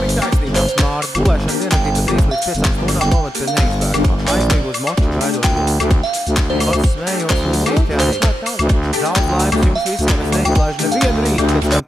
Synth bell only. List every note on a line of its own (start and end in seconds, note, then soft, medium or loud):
0.56 0.64 C5 medium
0.68 0.75 C5 medium
1.72 1.80 G5 medium
1.85 1.91 G5 medium
2.31 2.50 F5 medium
3.01 3.08 G5 medium
3.11 3.20 G5 medium
3.47 3.54 F5 medium
3.58 3.66 F5 medium
4.28 4.93 D5 medium
5.44 5.52 G5 medium
5.57 5.63 G5 medium
6.03 6.22 F5 medium
6.50 6.57 C5 medium
6.60 6.69 C5 medium
7.30 7.50 C5 medium
8.00 8.08 C5 medium
8.13 8.19 C5 medium
9.16 9.24 G5 medium
9.29 9.36 G5 medium
9.75 9.94 F5 medium
10.45 10.52 G5 medium
10.56 10.64 G5 medium
10.92 10.98 F5 medium
11.72 11.81 D5 medium